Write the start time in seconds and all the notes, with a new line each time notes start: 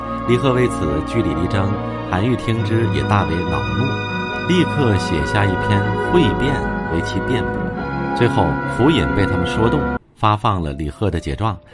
Already playing: A#1 A#2 D#3 A#3 C#4 C#5 D#6
0.02 A#2 C#4 C#5 F5
0.26 F#3
0.46 C#4
0.68 A#3
0.88 D#4 A#4 D#5
1.11 A#3
1.31 B3 F5
1.54 A#3
1.73 B3 D#4 C#5 D#5 F#5
1.95 A#3 A#5
2.16 C#4 B5
2.38 G#2 A#3 C#6
2.45 F#3
2.50 D#4
2.54 B4 D#6
2.58 G#1 G#2 F#3 B3 F#4 B4 F#6
2.81 F#3
3.02 B3 F#4 B4
3.23 F#3
3.44 G#1 G#2 D#4 F#4 B4
3.67 F#3
3.87 G#3 F#4 B4
4.08 F#3
4.29 G#1 G#2 G#3 F#4 B4
4.51 F#3
4.73 B3 F#4 G#4 B4
4.95 F#3
5.15 G#1 G#2 F#4 B4 B5
5.40 D#3
5.61 B3 F#4 B4
5.83 F#3
6.03 G#1 G#2 D#4 F#4 B4
6.25 F#3
6.44 G#3 F#4 B4 G#5
6.69 F#3
6.88 G#1 G#2 G#3 F#4 B4 F#5
7.11 F#3
7.33 B3 F#4 B4
7.55 C#3 F#3
7.63 F3
7.68 C#4
7.72 C#3 B3 B4 G#5
7.76 C#2 F3 F4 B4 F6
7.98 F3
8.21 B3 F4 B4
8.41 F3
8.63 C#2 C#3 C#4 F4 G#4 F5
8.67 B4
8.85 F3
9.08 F#3 F4 B4
9.31 F3
9.52 C#2 C#3 F#3 F4 B4 D#5
9.75 F3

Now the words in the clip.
李贺为此据理力争，韩愈听之也大为恼怒。立刻写下一篇汇辩为其辩驳，最后府尹被他们说动，发放了李贺的解状，